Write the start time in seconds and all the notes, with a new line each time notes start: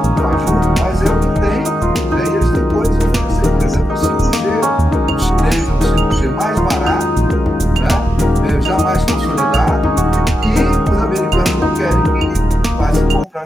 Already playing: D#3 G#3 A#3 C#4 D#4 F4 F#4 A#4 D#5
0.03 A#1, shaker
0.16 D#3 G#3 C#4 D#4 F#4 A#4, kick, shaker
0.32 D#4, djembe slap, djembe bass
0.46 D#1 F#4, djembe tone, shaker
0.62 djembe slap, shaker
0.76 kick, snare, shaker
0.93 D#1
1.04 D#3 G#3 C#4 D#4 F#4, djembe slap, djembe tone, shaker
1.09 A#4
1.22 shaker
1.36 D#1 D#4, kick, shaker
1.51 djembe tone
1.65 D#4, shaker
1.82 D#1 F4, shaker
1.94 D#3 F#3 G#3 C#4 A#4, kick, snare, shaker
2.11 D#4, djembe slap, djembe bass
2.25 shaker
2.41 A#1, shaker
2.53 D#3 F#3 G#3 C#4 A#4, kick, shaker
2.70 djembe slap, djembe bass
2.84 D#1, djembe tone, shaker
3.00 djembe slap, shaker
3.14 A#3, kick, snare, shaker
3.30 D#1, djembe bass
3.44 D#3 G#3 C#4 F#4 A#4, djembe slap, djembe tone, shaker
3.60 shaker
3.73 D#1, kick, shaker
3.90 D#4
4.01 D#3 G#3 C#4 F#4 A#4 D#5, djembe bass, shaker
4.19 D#1, shaker
4.33 A#3, snare, shaker
4.49 djembe tone
4.62 C#4, shaker
4.79 D#2, shaker
4.91 D#3 G#3 C#4 D#4 F#4 A#4, kick, shaker
5.08 D#4, djembe slap, djembe bass, claves
5.22 D#1 F#4, djembe tone, shaker
5.38 djembe slap, shaker
5.52 kick, snare, shaker
5.68 D#1
5.80 D#3 G#3 C#4 D#4 F#4, djembe slap, djembe tone, shaker
5.84 A#4
5.98 claves, shaker
6.10 D#1 D#4, kick, shaker
6.26 djembe tone
6.41 D#4, shaker
6.57 D#1 F4, shaker
6.70 D#3 F#3 G#3 C#4 A#4, kick, snare, shaker
6.86 D#4, djembe slap, djembe bass, claves
7.01 shaker
7.17 A#1, shaker
7.28 D#3 F#3 G#3 C#4, kick, shaker
7.33 A#4
7.46 djembe slap, djembe bass
7.60 D#1, djembe tone, shaker
7.76 djembe slap, claves, shaker
7.90 A#3, kick, snare, shaker
8.06 D#1
8.18 D#3 G#3 C#4 F#4 A#4, djembe slap, djembe tone, shaker
8.36 shaker
8.49 D#1, kick, shaker
8.65 D#4, claves
8.78 D#5, djembe bass, shaker
8.95 D#1, shaker
9.08 D#3 G#3 A#3 C#4 F#4 A#4, kick, snare, shaker
9.24 djembe tone
9.38 C#4, shaker
9.54 A#1, claves, shaker
9.67 D#3 G#3 C#4 D#4 F#4 A#4, kick, shaker
9.83 D#4, djembe slap, djembe bass
9.97 D#1 F#4, djembe tone, shaker
10.13 djembe slap, shaker
10.27 kick, snare, shaker
10.43 D#1, claves
10.55 D#3 G#3 C#4 D#4 F#4, djembe slap, djembe tone, shaker
10.59 A#4
10.73 shaker
10.86 D#1 D#4, kick, shaker
11.02 djembe tone
11.16 D#4, shaker
11.32 D#1 F4, claves, shaker
11.45 D#3 F#3 G#3 C#4 A#4, kick, snare, shaker
11.62 D#4, djembe slap, djembe bass
11.75 shaker
11.91 A#1, shaker
12.03 D#3 F#3 G#3 C#4 A#4, kick, shaker
12.21 djembe slap, djembe bass, claves
12.35 D#1, djembe tone, shaker
12.51 djembe slap, shaker
12.64 A#3, kick, snare, shaker
12.80 D#1, djembe bass
12.92 D#3 G#3 C#4 F#4 A#4, djembe slap, djembe tone, shaker
13.10 claves, shaker